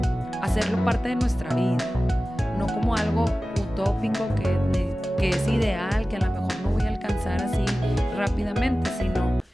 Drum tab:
HH |x-x-x-x-x-x-x-x-|x-x-x-x-x-x-x-x-|x-x-xxx-x-x-x-x-|x-x-x-x-x-x-x-x-|
CP |----x-------x---|----x-------x---|----x-------x---|----x-------x---|
SD |----o-------o---|----o-------o---|----o-------o---|----o-------o---|
BD |o--o--o-o-----o-|o--o--o-o-o-----|o--o--o-o-o---o-|o--o--o-o-o-----|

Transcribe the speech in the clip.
hacerlo parte de nuestra vida, no como algo utópico que, que es ideal, que a lo mejor no voy a alcanzar así rápidamente, sino